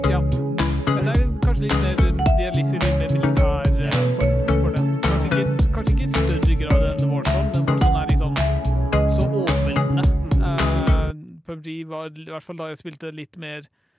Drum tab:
HH |xxxxxxxx|xxxxxxxx|xxxxxxxo|xxxxxxxx|
CP |--x---x-|--x---x-|--x---x-|--x---x-|
SD |--o---o-|--o---o-|--o---o-|--o---o-|
BD |----oo-o|o---oo--|----oo-o|o---oo--|

HH |xxxxxxxx|
CP |--x---x-|
SD |--o---o-|
BD |----oo-o|